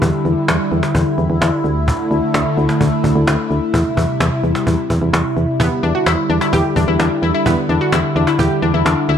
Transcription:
Already playing: analog synth pad D3 G3 E4
0.02 fm bass E2, cajon bass
0.25 fm bass E2, cajon slap
0.48 fm bass E2, cajon slap
0.72 fm bass E2, cajon slap
0.83 cajon slap
0.95 fm bass E2, cajon bass
1.18 fm bass E2, cajon slap
1.30 fm bass E2
1.41 fm bass E2, cajon slap
1.64 fm bass D2, analog synth pad D3 A3, cajon slap
1.88 cajon bass
2.11 fm bass D2, cajon slap
2.34 fm bass D2, cajon slap
2.57 fm bass D2, cajon slap
2.69 cajon slap
2.81 fm bass D2, cajon bass
3.04 fm bass D2, cajon bass
3.16 fm bass D2
3.27 fm bass D2, cajon slap
3.50 fm bass D2, cajon slap
3.74 fm bass E2, analog synth pad C3 G3, cajon bass
3.97 fm bass E2, cajon bass
4.20 fm bass E2, cajon slap
4.44 fm bass E2, cajon slap
4.55 cajon slap
4.67 fm bass E2, cajon bass
4.90 fm bass E2, cajon bass
5.02 fm bass E2
5.13 fm bass E2, cajon slap
5.37 fm bass E2, cajon slap
5.60 fm bass E2, analog synth pad D3, synth pluck B3, cajon bass
5.83 fm bass E2, synth pluck D4, cajon slap
5.95 synth pluck F#4
6.06 fm bass E2, synth pluck E4, cajon slap
6.30 fm bass E2, synth pluck D4, cajon slap
6.41 synth pluck E4, cajon slap
6.53 fm bass E2, synth pluck G4, cajon bass
6.76 fm bass E2, synth pluck D4, cajon bass
6.88 fm bass E2, synth pluck E4
6.99 fm bass E2, synth pluck D4, cajon slap
7.23 fm bass E2, synth pluck E4, cajon slap
7.34 synth pluck E4
7.46 fm bass E2, synth pluck B3, cajon bass
7.69 fm bass E2, synth pluck D4, cajon slap
7.81 synth pluck F#4
7.92 fm bass E2, synth pluck E4, cajon slap
8.16 fm bass E2, synth pluck D4, cajon slap
8.27 synth pluck E4, cajon slap
8.39 fm bass E2, synth pluck G4, cajon bass
8.62 fm bass E2, synth pluck D4, cajon slap
8.74 fm bass E2, synth pluck E4
8.85 fm bass E2, synth pluck D4, cajon slap
9.09 fm bass D2, analog synth pad A3, synth pluck E4, cajon slap

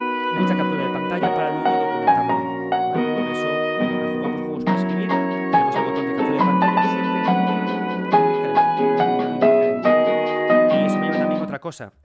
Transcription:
Already playing: french horn section D#3 B3 F#4, nylon-string guitar B3 D#4 F#4, flute B4
0.35 upright bass F#2, nylon-string guitar F#3 D#4 F#4
0.78 nylon-string guitar D#4 F#4
1.21 upright bass D#2, nylon-string guitar D#3 C#4 F#4 A#4, french horn section A#3 C#4, flute A#4, grand piano F#5
1.65 nylon-string guitar C#4 F#4 A#4, grand piano F#5
2.07 upright bass A#1, nylon-string guitar A#2, grand piano G#5
2.29 nylon-string guitar C#4 F#4 A#4, grand piano A#5
2.72 grand piano F#5
2.92 upright bass D#2, french horn section D#3 B3 A#4, nylon-string guitar D#3 B3 F#4 A#4, flute D#5
3.16 nylon-string guitar B3 F#4 A#4
3.79 upright bass F#2, nylon-string guitar D#3 B3 F#4 A#4
4.23 nylon-string guitar B3 F#4 A#4
4.66 upright bass F#2, french horn section E3 C#4 F#4, nylon-string guitar F#3 C#4 E4 A#4, flute C#5, grand piano A#5, kick, cross-stick, closed hi-hat, shaker
4.89 closed hi-hat, shaker
5.09 nylon-string guitar C#4 E4 A#4, grand piano A#5, cross-stick, closed hi-hat, shaker
5.31 kick, closed hi-hat, shaker
5.53 upright bass C#2, nylon-string guitar C#3, grand piano G#5, kick, closed hi-hat, shaker
5.74 nylon-string guitar C#4 E4 A#4, grand piano A#5, cross-stick, closed hi-hat, shaker
5.95 closed hi-hat, shaker
6.17 nylon-string guitar C4 D#4 A4, kick, closed hi-hat, shaker
6.37 upright bass F#2, french horn section B2 C3 A3 D#4, nylon-string guitar F#3, flute B4, grand piano B5, kick, cross-stick, closed hi-hat, shaker
6.60 grand piano A5, closed hi-hat, shaker
6.68 grand piano B5
6.77 grand piano A5
6.82 nylon-string guitar C4 D#4 A4, closed hi-hat, shaker
7.03 kick, closed hi-hat, shaker
7.24 upright bass F#2, nylon-string guitar F#3, grand piano F#5, kick, cross-stick, closed hi-hat, shaker
7.46 nylon-string guitar C4 D#4 A4, closed hi-hat, shaker
7.67 closed hi-hat, shaker
7.89 kick, closed hi-hat, shaker
8.11 upright bass E2, french horn section C#3 G#3 E4, nylon-string guitar E3 B3 C#4 G#4, flute B4, grand piano G#5, kick, cross-stick, closed hi-hat, shaker
8.33 closed hi-hat, shaker
8.55 grand piano G#5, cross-stick, closed hi-hat, shaker
8.76 nylon-string guitar B3 C#4 G#4, kick, closed hi-hat, shaker
8.97 upright bass B1, nylon-string guitar B2, grand piano F#5, kick, closed hi-hat, shaker
9.19 cross-stick, closed hi-hat, shaker
9.41 nylon-string guitar B3 C#4 G#4, grand piano E5, closed hi-hat, shaker
9.62 kick, closed hi-hat, shaker
9.82 upright bass D#2, french horn section D#3 F#4, nylon-string guitar D#3 B3 F#4 A#4, flute G#4, grand piano D#5, kick, cross-stick, closed hi-hat, shaker
10.04 nylon-string guitar B3 F#4 A#4, closed hi-hat, shaker
10.26 closed hi-hat, shaker
10.47 nylon-string guitar F3 B3 D#4, grand piano D#5, kick, closed hi-hat, shaker
10.69 upright bass G2, nylon-string guitar G2, french horn section G3 B3 F4, flute G4, kick, cross-stick, closed hi-hat, shaker
10.90 closed hi-hat, shaker
11.12 nylon-string guitar F3 B3 D#4, closed hi-hat, shaker
11.34 kick, closed hi-hat, shaker

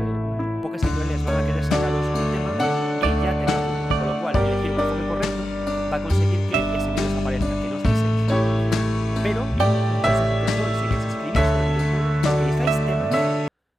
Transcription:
Already playing: upright bass A1, upright piano A3 E4 A4 C#5 E5 F#5, clean electric guitar C#5
0.39 upright piano E4
0.83 upright bass D2, upright piano D3, kick, ride
1.27 upright piano A3 C#5, ride
1.70 upright piano D4 F#4 A4 D5, snare, ride
2.14 upright piano A3, ride
2.59 upright bass D3, upright piano D4 A4 F#5, ride
3.02 upright bass D2, upright piano A3, clean electric guitar D5, ride
3.46 upright piano D4 A4 F#5, snare, ride
3.90 upright piano A3, clean electric guitar D5, kick, ride
4.34 upright bass G1, upright piano G3 G4 A#4 D5, kick, ride
4.77 upright piano D4 G4 A#4 D5, ride
5.22 upright piano G3, snare, ride
5.66 upright piano D4, ride
6.10 upright bass G2, upright piano G3, ride
6.53 upright bass G1, upright piano D4, clean electric guitar E5, ride
6.97 upright piano G3, snare, ride
7.41 upright piano D4, kick, ride
7.85 upright bass A1, upright piano A3, kick, ride
8.28 upright piano A3 E4 G4 C#5, ride
8.72 upright piano A3, snare, ride
9.16 upright piano A3, ride
9.60 upright bass A2, upright piano A3 G4 D5, clean electric guitar G5, ride
10.04 upright bass A1, upright piano A3 G4 C#5 E5, ride
10.47 upright piano A3, snare, ride
10.91 upright piano A3, kick, ride
11.35 upright bass D2, upright piano D3 A4 C#5 E5, kick, ride
11.79 upright piano A3, ride
12.23 upright piano D3 F#4 A4 D5, snare, ride
12.67 upright piano A3, clean electric guitar E5, ride
13.11 upright piano D3 A4 C#5 E5, upright bass D3, ride

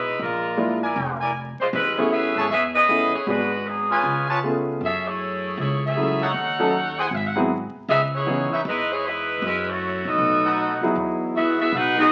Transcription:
Already playing: upright bass B1, saxophone section G#3 D#4 E4 B4
0.19 upright bass A#1, saxophone section G#3 D4 F4 A#4
0.57 grand piano G#3 A#3 D4 E4 F4
0.82 trumpet section E4 A#4 D5 G#5
0.96 upright bass F1
1.20 trumpet section E4 A#4 D5 G#5
1.59 saxophone section G#3 D4 F4 C5, muted upright bass stroke
1.73 upright bass A1, saxophone section G#3 C#4 E4 B4
1.97 grand piano A3 B3 C#4 E4 G#4, saxophone section B3 E4 G#4 C#5
2.12 saxophone section C#4 G#4 B4 E5
2.35 upright bass G#1, trumpet section G#4 B4 C#5 A5
2.50 upright bass E2, saxophone section C#4 G#4 B4 E5
2.75 saxophone section C#4 G#4 B4 D#5
2.89 grand piano A3 B3 C#4 E4 G#4
3.13 saxophone section B3 E4 G#4 C#5, muted upright bass stroke
3.27 upright bass G#1, grand piano G#3 B3 D4 F#4 G#4, saxophone section G#3 D4 F#4 B4
3.67 saxophone section F#3 B3 D4 G#4
3.90 trumpet section F4 B4 C#5 G#5
4.03 upright bass C#2
4.29 trumpet section F4 B4 C#5 A5
4.44 grand piano A3 B3 C#4 F4 G#4
4.81 upright bass F#2, saxophone section C#4 G#4 A4 E5
5.07 saxophone section A3 E4 G#4 C#5
5.58 upright bass C#2, saxophone section A3 E4 G#4 C#5
5.86 saxophone section C#4 G#4 A4 E5
5.96 grand piano F#3 A3 C#4 E4 G#4
6.21 trumpet section D#4 A4 C#5 F#5, saxophone section D#4 A4 F#5
6.25 saxophone section C#5
6.34 upright bass D#2
6.59 grand piano F#3 A3 C#4 D#4 A4
6.97 trumpet section E4 G#4 C5 F#5, saxophone section G#5
7.06 saxophone section F#5
7.11 upright bass G#1, saxophone section E5
7.27 saxophone section F#5
7.35 grand piano F#3 B3 C4 E4 G#4
7.75 muted upright bass stroke
7.88 upright bass C#2, saxophone section B3 D#4 G#4 E5
8.15 saxophone section B3 E4 G#4 C#5
8.27 grand piano E3 B3 C#4 D#4 G#4
8.51 trumpet section D#4 B4 C#5 E5, muted upright bass stroke
8.65 upright bass E2, saxophone section G#3 D#4 E4 B4
8.93 saxophone section B3 E4 G#4 C#5
9.07 saxophone section G#3 D#4 E4 B4
9.42 upright bass F#2, saxophone section G#3 C#4 B4
9.46 saxophone section E4
9.69 saxophone section A3 E4 F#4 C#5
10.05 upright bass A#1, trombone section F#3 A3 D#4, saxophone section B3 F#4 A4 D#5
10.18 upright bass B1
10.43 trumpet section D#4 A4 B4 F#5
10.81 upright bass F2, grand piano F#3 B3 D#4 E4 G#4
10.95 upright bass E2
11.34 trombone section G#3 B3 E4, saxophone section B3 F#4 G#4 E5
11.59 trombone section G#3 B3 E4, saxophone section B3 F#4 G#4 E5
11.72 upright bass B1, trombone section B3 D#4 F#4, saxophone section D#4 G#4 B4 F#5
11.97 trombone section G#3 B3 D#4, saxophone section B3 F#4 G#4 D#5

